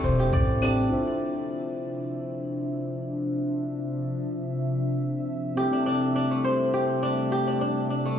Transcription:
0.00 0.33 E1 medium
0.00 1.89 A3 medium
0.00 0.61 C4 medium
0.00 0.62 D4 medium
0.00 0.19 G4 loud
0.00 0.62 G4 medium
0.00 0.62 A4 medium
0.00 1.22 C5 medium
0.00 0.60 E5 loud
0.00 0.63 G5 medium
0.05 shaker medium
0.19 1.61 G4 medium
0.19 shaker soft
0.33 0.87 A1 loud
0.33 1.44 D5 loud
0.33 kick loud
0.33 shaker soft
0.61 0.87 C4 medium
0.61 2.30 D4 medium
0.61 0.88 G4 medium
0.61 0.88 A4 medium
0.61 0.88 G5 medium
0.61 claves medium
0.61 shaker medium
0.78 shaker soft
0.89 8.19 C3 medium
0.89 5.53 F3 medium
0.89 5.53 D4 medium
0.89 5.54 F4 medium
0.89 5.54 C5 medium
0.89 8.19 E5 medium
0.93 5.55 E5 medium
5.55 8.19 G3 medium
5.55 8.19 A3 medium
5.55 8.19 C4 medium
5.55 8.19 G4 medium
5.55 6.73 G4 medium
5.55 8.19 A4 medium
5.55 8.19 E5 medium
5.73 5.86 D4 medium
5.86 6.15 D4 medium
6.15 7.02 D4 medium
6.31 8.05 A3 medium
6.44 7.63 C5 medium
6.74 7.31 G4 medium
7.03 7.47 D4 medium
7.32 8.19 G4 medium
7.47 7.61 D4 medium
7.61 7.90 D4 medium
7.90 8.19 D4 medium
8.05 8.19 A3 medium

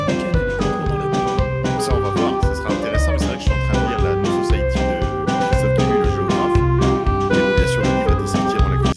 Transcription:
0.00 0.13 G2 loud
0.00 0.32 D5 medium
0.07 0.20 C4 medium
0.07 0.20 D#4 medium
0.07 0.20 F4 medium
0.07 0.34 C5 loud
0.07 snare medium
0.33 0.65 G1 loud
0.33 0.61 B4 medium
0.33 kick medium
0.49 snare soft
0.59 0.72 B3 medium
0.59 0.73 D4 medium
0.59 0.73 G4 medium
0.59 0.86 G#4 medium
0.59 0.88 G#4 medium
0.59 snare medium
0.84 1.18 B1 medium
0.84 1.24 G4 medium
0.84 1.40 G4 loud
0.84 kick medium
1.11 1.25 B3 medium
1.11 1.25 D4 medium
1.11 1.26 G4 medium
1.11 snare medium
1.25 1.36 B4 medium
1.25 snare medium
1.37 1.70 C2 medium
1.37 1.65 C5 medium
1.37 1.64 C5 medium
1.37 kick medium
1.63 1.77 C4 medium
1.63 1.77 D#4 medium
1.63 1.78 G4 medium
1.63 1.79 B4 medium
1.63 1.76 B4 medium
1.63 snare medium
1.78 1.93 G#4 medium
1.91 2.22 G2 loud
1.91 2.18 G4 medium
1.91 2.17 G4 medium
1.91 kick medium
2.04 snare soft
2.16 2.29 C4 medium
2.16 2.29 D#4 medium
2.16 2.29 F4 medium
2.16 2.31 F4 medium
2.16 2.30 G4 medium
2.16 snare medium
2.29 2.41 G4 medium
2.29 2.42 G4 medium
2.42 2.74 D2 loud
2.42 2.67 B4 medium
2.42 2.84 B4 medium
2.42 kick medium
2.69 2.82 D4 medium
2.69 2.82 F4 medium
2.69 2.82 G#4 medium
2.69 2.81 C5 medium
2.69 snare medium
2.82 2.97 D5 medium
2.82 2.93 D5 medium
2.93 3.26 D2 medium
2.93 3.21 D#4 medium
2.93 3.18 D#5 medium
2.93 kick medium
3.20 3.33 D4 medium
3.20 3.34 F4 medium
3.20 3.34 G#4 medium
3.20 snare medium
3.46 3.78 C2 loud
3.46 3.74 C5 medium
3.46 3.77 C5 loud
3.46 kick medium
3.46 snare soft
3.72 3.85 C4 medium
3.72 3.86 D#4 medium
3.72 3.86 G4 medium
3.72 3.87 B4 medium
3.72 snare medium
3.85 3.99 G#4 medium
3.85 4.04 G#4 loud
3.98 4.30 G2 medium
3.98 4.23 G4 medium
3.98 kick medium
3.98 snare soft
4.02 4.28 G4 medium
4.23 4.38 C4 medium
4.23 4.38 D#4 soft
4.23 4.53 F4 medium
4.23 4.54 F4 medium
4.23 4.38 G4 medium
4.23 snare medium
4.50 4.81 C2 medium
4.50 5.01 C5 medium
4.50 5.00 C5 medium
4.50 kick loud
4.75 4.89 C4 medium
4.75 4.89 D#4 medium
4.75 4.89 G4 medium
4.75 snare medium
5.01 5.33 G2 medium
5.01 5.25 G4 medium
5.01 5.28 G4 medium
5.01 kick medium
5.01 snare soft
5.26 5.40 C4 medium
5.26 5.40 D#4 medium
5.26 5.40 G4 medium
5.26 5.36 B4 medium
5.26 5.40 B4 medium
5.26 snare medium
5.34 5.41 C5 medium
5.40 5.53 B4 medium
5.40 snare medium
5.51 5.84 C2 loud
5.51 5.80 C5 medium
5.51 5.79 C5 medium
5.51 kick loud
5.78 5.91 C4 medium
5.78 5.92 D#4 medium
5.78 5.92 G4 medium
5.78 5.91 G#4 medium
5.78 5.89 G#4 medium
5.78 snare loud
5.89 6.06 G#4 medium
6.04 6.35 G2 loud
6.04 6.30 G4 medium
6.04 kick medium
6.04 snare soft
6.29 6.42 C4 medium
6.29 6.42 D#4 medium
6.29 6.81 F4 loud
6.29 6.78 F4 medium
6.29 6.43 G4 medium
6.29 snare loud
6.55 6.86 C2 loud
6.55 kick loud
6.79 6.94 C4 medium
6.79 6.94 D#4 medium
6.79 6.94 F4 medium
6.79 7.05 G4 medium
6.79 7.04 G4 medium
6.79 snare loud
7.05 7.37 G2 loud
7.05 7.30 G4 medium
7.05 7.33 G4 medium
7.05 kick medium
7.19 snare soft
7.30 7.44 C4 medium
7.30 7.44 D#4 medium
7.30 7.45 F4 medium
7.30 7.82 B4 loud
7.30 7.62 B4 loud
7.30 snare loud
7.58 7.88 C2 medium
7.58 kick loud
7.58 snare soft
7.62 7.71 C5 medium
7.69 8.09 B4 medium
7.81 7.95 C4 medium
7.81 7.96 D#4 medium
7.81 8.08 C5 loud
7.81 snare medium
7.85 7.97 G4 medium
8.07 8.39 G2 loud
8.07 8.20 G#4 medium
8.07 kick medium
8.18 8.43 G4 medium
8.18 8.47 G4 medium
8.33 8.46 C4 medium
8.33 8.47 D#4 medium
8.33 8.47 G4 medium
8.33 snare loud
8.44 8.80 G#4 medium
8.44 8.83 G#4 loud
8.59 8.89 C2 loud
8.59 kick loud
8.82 8.92 C4 medium
8.82 8.92 D#4 medium
8.82 8.92 G4 loud
8.82 8.92 G4 medium
8.82 snare loud
8.87 8.92 G4 medium

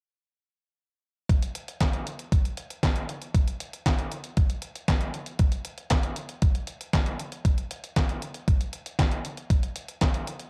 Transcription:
1.29 kick medium
1.29 closed hi-hat medium
1.42 closed hi-hat medium
1.55 closed hi-hat medium
1.68 closed hi-hat soft
1.80 kick loud
1.80 snare loud
1.80 clap medium
1.80 closed hi-hat medium
1.93 closed hi-hat soft
2.07 closed hi-hat medium
2.19 closed hi-hat soft
2.32 kick loud
2.32 closed hi-hat medium
2.45 closed hi-hat soft
2.57 closed hi-hat medium
2.70 closed hi-hat medium
2.83 kick loud
2.83 snare loud
2.83 clap medium
2.83 closed hi-hat medium
2.96 closed hi-hat soft
3.09 closed hi-hat medium
3.22 closed hi-hat soft
3.34 kick medium
3.34 closed hi-hat medium
3.47 closed hi-hat medium
3.60 closed hi-hat medium
3.73 closed hi-hat soft
3.86 kick loud
3.86 snare loud
3.86 clap medium
3.86 closed hi-hat medium
3.98 closed hi-hat soft
4.11 closed hi-hat medium
4.24 closed hi-hat soft
4.37 kick loud
4.37 closed hi-hat medium
4.50 closed hi-hat medium
4.62 closed hi-hat medium
4.75 closed hi-hat soft
4.88 kick loud
4.88 snare loud
4.88 clap medium
4.88 closed hi-hat medium
5.01 closed hi-hat soft
5.14 closed hi-hat medium
5.26 closed hi-hat soft
5.39 kick loud
5.39 closed hi-hat medium
5.52 closed hi-hat medium
5.65 closed hi-hat medium
5.78 closed hi-hat soft
5.90 kick loud
5.90 snare loud
5.90 clap medium
5.90 closed hi-hat medium
6.03 closed hi-hat soft
6.16 closed hi-hat medium
6.29 closed hi-hat medium
6.42 kick loud
6.42 closed hi-hat medium
6.55 closed hi-hat soft
6.67 closed hi-hat medium
6.81 closed hi-hat medium
6.93 kick loud
6.93 snare loud
6.93 clap medium
6.93 closed hi-hat medium
7.06 closed hi-hat soft
7.20 closed hi-hat medium
7.32 closed hi-hat soft
7.45 kick medium
7.45 closed hi-hat medium
7.58 closed hi-hat soft
7.71 closed hi-hat medium
7.84 closed hi-hat soft
7.96 kick loud
7.96 snare loud
7.96 clap medium
7.96 closed hi-hat medium
8.09 closed hi-hat soft
8.22 closed hi-hat medium
8.34 closed hi-hat medium
8.48 kick loud
8.48 closed hi-hat medium
8.61 closed hi-hat soft
8.73 closed hi-hat medium
8.86 closed hi-hat medium
8.99 kick loud
8.99 snare loud
8.99 clap medium
8.99 closed hi-hat medium
9.12 closed hi-hat soft
9.25 closed hi-hat medium
9.37 closed hi-hat soft
9.50 kick medium
9.50 closed hi-hat medium
9.63 closed hi-hat medium
9.76 closed hi-hat medium
9.88 closed hi-hat medium
10.01 kick loud
10.01 snare loud
10.01 clap medium
10.01 closed hi-hat medium
10.14 closed hi-hat soft
10.27 closed hi-hat medium
10.39 closed hi-hat soft

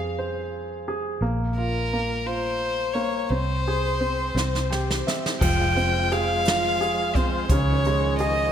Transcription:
0.00 1.17 F2 medium
0.00 1.18 F3 medium
0.00 0.83 C4 soft
0.00 0.87 G#4 soft
0.19 1.19 C5 soft
0.88 1.21 G#4 soft
1.21 3.26 A#1 medium
1.21 1.92 A#3 medium
1.57 2.25 F4 soft
1.57 2.28 A#4 medium
1.93 2.93 A#3 soft
2.26 3.27 F4 soft
2.26 2.95 C5 medium
2.94 3.29 A#3 soft
2.94 3.31 C#5 medium
3.30 4.31 C2 medium
3.30 3.99 C4 medium
3.30 5.05 C5 medium
3.68 4.34 G#4 soft
4.01 4.34 C4 soft
4.35 5.01 C2 medium
4.35 5.05 C4 medium
4.35 snare soft
4.55 snare soft
4.70 5.39 G4 soft
4.70 5.03 G5 soft
4.70 snare medium
4.91 snare medium
5.07 5.40 C4 soft
5.07 5.39 E5 medium
5.07 snare medium
5.26 snare medium
5.41 7.45 F1 medium
5.41 7.47 F3 medium
5.41 7.45 F3 medium
5.41 7.47 G#3 medium
5.41 7.47 F4 medium
5.41 6.13 G5 medium
5.41 kick loud
5.41 crash medium
5.77 7.11 C4 medium
5.77 closed hi-hat soft
6.12 6.79 G#4 medium
6.12 7.17 F5 loud
6.12 closed hi-hat medium
6.45 7.46 F4 medium
6.45 snare loud
6.45 closed hi-hat medium
6.81 7.47 G#4 medium
6.81 closed hi-hat soft
7.15 7.49 C4 medium
7.15 7.52 C5 medium
7.15 kick medium
7.15 closed hi-hat soft
7.49 8.52 C#2 loud
7.49 8.52 C#3 medium
7.49 8.52 D#3 medium
7.49 8.52 F3 medium
7.49 8.52 C#4 medium
7.49 8.18 C#5 medium
7.49 kick loud
7.49 closed hi-hat medium
7.85 8.52 G#3 medium
7.85 closed hi-hat soft
8.18 8.52 G#4 medium
8.18 8.52 D#5 loud
8.18 closed hi-hat medium

